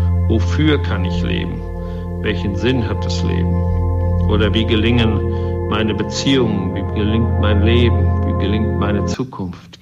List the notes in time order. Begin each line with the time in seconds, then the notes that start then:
Already playing: F2 F3 G#4
1.13 F2 C3 F3 A#4, concert bass drum
3.62 G#3
3.70 concert bass drum
4.26 F4